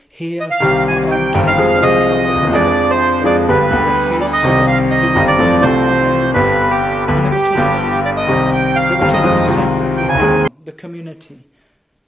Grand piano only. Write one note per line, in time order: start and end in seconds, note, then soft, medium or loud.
0.60 1.31 C2 medium
0.60 1.31 C3 medium
0.60 1.30 D#3 medium
0.60 1.30 G3 soft
0.60 1.31 C4 soft
0.64 1.32 G4 medium
1.34 1.55 G1 medium
1.34 1.54 G2 medium
1.34 1.54 D#3 medium
1.34 1.54 G3 soft
1.34 1.55 C4 soft
1.34 1.54 G4 medium
1.57 1.78 F2 medium
1.57 1.78 F3 medium
1.57 1.78 G#3 medium
1.57 1.78 C4 soft
1.57 1.78 G#4 medium
1.81 2.51 C2 medium
1.81 2.51 C3 medium
1.81 2.50 F3 medium
1.81 2.50 G#3 soft
1.81 2.51 C4 soft
1.81 2.51 G#4 medium
2.35 2.42 D2 soft
2.42 2.48 D#2 soft
2.47 2.53 E2 medium
2.51 3.21 F2 medium
2.51 3.21 F3 medium
2.51 3.21 G#3 soft
2.51 3.22 D4 soft
2.51 3.22 G#4 medium
3.24 3.45 F2 medium
3.24 3.45 F3 medium
3.24 3.45 G#3 medium
3.24 3.45 D4 soft
3.24 3.45 G#4 medium
3.49 3.69 G1 medium
3.49 3.69 G2 medium
3.49 3.69 D3 medium
3.49 3.69 G3 soft
3.49 3.69 B3 soft
3.49 3.69 G4 medium
3.70 4.41 D2 medium
3.70 4.40 D3 medium
3.70 4.40 G3 medium
3.70 4.41 B3 medium
3.74 4.42 G4 medium
4.42 5.12 C2 medium
4.42 5.13 C3 medium
4.42 5.11 D#3 medium
4.42 5.12 G3 medium
4.42 5.13 C4 soft
4.47 5.14 G4 medium
5.15 5.36 G1 medium
5.15 5.36 G2 medium
5.15 5.36 D#3 medium
5.15 5.36 G3 soft
5.15 5.36 C4 medium
5.15 5.36 G4 medium
5.39 5.59 F2 medium
5.39 5.60 F3 medium
5.39 5.59 A3 soft
5.39 5.60 C4 soft
5.39 5.60 A4 medium
5.61 6.32 C2 medium
5.61 6.32 C3 medium
5.61 6.31 F3 medium
5.61 6.31 A3 medium
5.61 6.32 C4 medium
5.61 6.33 A4 medium
6.34 7.04 G1 medium
6.34 7.04 G2 medium
6.34 7.03 D3 medium
6.34 7.04 G3 medium
6.34 7.04 B3 soft
6.34 7.05 G4 medium
7.08 7.28 D2 medium
7.08 7.28 D3 medium
7.08 7.28 G3 soft
7.08 7.28 B3 soft
7.08 7.28 G4 medium
7.55 8.25 G1 medium
7.55 8.25 G2 medium
7.55 8.24 D3 medium
7.55 8.25 G3 soft
7.55 8.26 B3 soft
7.59 8.26 G4 medium
8.26 8.97 C2 medium
8.26 8.97 C3 medium
8.26 8.96 D#3 medium
8.26 8.97 G3 soft
8.26 8.97 C4 medium
8.31 8.98 G4 medium
9.01 9.21 G1 medium
9.01 9.21 G2 medium
9.01 9.21 D#3 soft
9.01 9.21 G3 soft
9.01 9.21 C4 soft
9.01 9.21 G4 medium
9.23 9.45 F2 medium
9.23 9.44 D#3 soft
9.23 9.44 F3 medium
9.23 9.45 G#3 soft
9.23 9.45 C4 soft
9.23 9.45 F4 medium
9.46 10.02 C2 medium
9.46 10.17 C3 medium
9.46 10.16 D#3 medium
9.46 10.17 G#3 medium
9.46 10.17 C4 medium
9.46 10.18 F4 medium
10.03 10.09 C2 soft
10.09 10.15 C#2 soft
10.14 10.21 D2 medium
10.14 10.19 D#3 medium
10.19 10.48 D#2 medium
10.19 10.48 D#3 medium
10.19 10.48 G#3 soft
10.19 10.48 C4 soft
10.19 10.48 G#4 medium